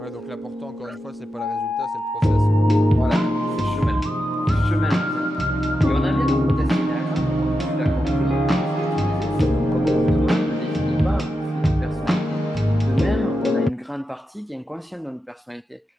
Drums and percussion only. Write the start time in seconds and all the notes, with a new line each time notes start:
2.22 kick, closed hi-hat
2.70 closed hi-hat
2.91 kick
3.12 snare, clap, closed hi-hat
3.59 closed hi-hat
3.83 kick
4.02 closed hi-hat
4.47 kick, closed hi-hat
4.91 snare, clap, closed hi-hat
5.40 closed hi-hat
5.63 closed hi-hat
5.81 kick, closed hi-hat
6.28 closed hi-hat
6.50 kick
6.70 snare, clap, closed hi-hat
7.16 closed hi-hat
7.60 closed hi-hat
7.86 kick
8.07 closed hi-hat
8.49 snare, clap, closed hi-hat
8.98 closed hi-hat
9.22 closed hi-hat
9.39 kick, closed hi-hat
9.87 closed hi-hat
10.08 kick
10.29 snare, clap, closed hi-hat
10.75 closed hi-hat
11.00 kick
11.20 closed hi-hat
11.64 kick, closed hi-hat
12.08 snare, clap, closed hi-hat
12.57 closed hi-hat
12.80 closed hi-hat
12.98 kick, closed hi-hat
13.45 closed hi-hat
13.67 kick